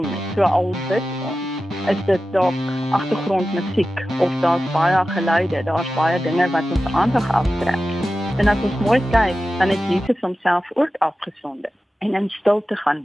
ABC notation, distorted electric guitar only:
X:1
M:4/4
L:1/8
Q:"Swing" 1/4=143
K:C
V:1 name="Distorted electric guitar" clef=bass
[G,,G,] G,, G,, [C,C]3 [D,D] G,, | [G,,G,] G,, G,, [C,C]3 [D,D] G,, | [G,,G,] G,, G,, [C,C]3 [D,D] G,, | [G,,G,] G,, G,, [C,C]3 [^C,^C]2 |
[C,C] C, C, [F,F]3 [G,G] C, | [C,C] C, C, [F,F]3 [G,G] C, |]